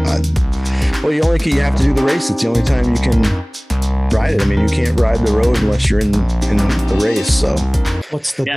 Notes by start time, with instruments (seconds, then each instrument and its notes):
Already playing: fingered electric bass D#2, tine electric piano C4 D4 D#4 A#4
0.07 maracas
0.24 closed hi-hat, maracas
0.36 analog synth bass C2, kick, closed hi-hat, maracas
0.52 maracas
0.66 maracas
0.81 tine electric piano C4 D4 D#4 G4, kick, closed hi-hat, maracas
0.94 clap, closed hi-hat, maracas
1.23 kick, maracas
1.39 snare, closed hi-hat, maracas
1.51 analog synth bass C2, closed hi-hat, maracas
1.80 tine electric piano C4 D4 D#4 G4, kick, maracas
1.97 tine electric piano C4 D4 D#4 G4, clap, closed hi-hat, maracas
2.09 clap, closed hi-hat, maracas
2.38 maracas
2.55 fingered electric bass A#1, tine electric piano C4 D4 D#4 C5, closed hi-hat, maracas
2.66 analog synth bass C2, kick, closed hi-hat, maracas
2.83 maracas
2.96 maracas
3.12 tine electric piano C4 D4 D#4 A#4, kick, closed hi-hat, maracas
3.24 analog synth bass F2, clap, closed hi-hat, maracas
3.54 maracas
3.70 analog synth bass C2, snare, closed hi-hat, maracas
3.82 closed hi-hat, maracas
4.11 fingered electric bass G2, tine electric piano C4 D4 D#4 A#4, kick, maracas
4.29 maracas
4.40 fingered electric bass C2, clap, closed hi-hat, maracas
4.57 fingered electric bass D#2, tine electric piano C4 D4 D#4 A#4
4.68 maracas
4.85 closed hi-hat, maracas
4.98 analog synth bass C2, kick, closed hi-hat, maracas
5.15 maracas
5.26 maracas
5.43 tine electric piano C4 D4 D#4 G4, kick, closed hi-hat, maracas
5.55 fingered electric bass C2, clap, closed hi-hat, maracas
5.72 maracas
5.84 kick, maracas
6.01 snare, closed hi-hat, maracas
6.13 analog synth bass A#1, closed hi-hat, reverse cymbal, maracas
6.29 maracas
6.42 tine electric piano C4 D4 D#4 G4, maracas
6.59 tine electric piano C4 D4 D#4 G4, clap, closed hi-hat, maracas
6.71 clap, maracas
6.79 closed hi-hat
6.88 maracas
7.00 maracas
7.16 tine electric piano C4 D4 D#4 C5, closed hi-hat, maracas
7.28 analog synth bass C2, kick, closed hi-hat, maracas
7.45 maracas
7.57 maracas
7.74 tine electric piano C4 D4 D#4 A#4, kick, closed hi-hat, maracas
7.86 analog synth bass F2, clap, closed hi-hat, maracas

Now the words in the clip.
I, well, you only, can, you have to do the race. It's the only time you can ride it. I mean, you can't ride the road unless you're in, in the race. So What's the Yeah.